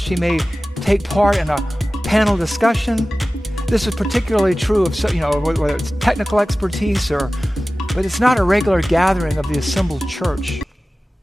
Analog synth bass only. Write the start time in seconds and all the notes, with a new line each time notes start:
0.06 C#2
0.40 C#2
0.87 C#2
1.23 C#2
1.57 G#1
1.94 C#2
2.28 C#2
2.74 C#2
3.11 C#2
3.45 G#1
3.81 C#2
4.15 C#2
4.62 C#2
4.98 C#2
5.32 G#1
5.69 C#2
6.03 C#2
6.50 C#2
6.86 C#2
7.20 G#1
7.56 C#2
7.90 C#2
8.37 C#2
8.73 C#2
9.07 G#1
9.44 C#2
9.78 C#2
10.24 C#2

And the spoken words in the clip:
She may take part in a panel discussion. This is particularly true of, you know, whether it's technical expertise or, but it's not a regular gathering of the assembled church.